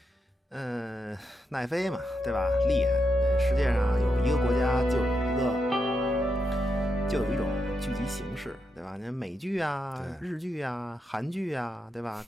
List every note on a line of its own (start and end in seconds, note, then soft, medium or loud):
1.77 5.67 B1 medium
1.77 5.73 B2 medium
1.77 3.78 C#5 loud
2.28 6.99 A4 medium
2.62 7.29 B3 medium
3.55 6.96 E5 medium
3.76 4.24 B4 medium
4.25 5.68 B4 loud
5.72 9.61 G1 medium
5.72 9.66 G3 medium
5.72 8.57 G4 medium
5.72 6.23 C#5 medium
6.21 7.11 D5 loud
6.40 9.64 D4 medium
6.57 9.65 B4 medium
7.11 7.23 D5 medium
7.11 9.66 F#5 medium
7.21 7.70 C#5 loud
7.68 9.16 B4 loud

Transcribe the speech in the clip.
嗯，奈飞嘛，对吧？厉害，那世界上有一个国家就有一个。就有一种剧集形式，对吧？那美剧啊、日剧啊、韩剧啊，对吧？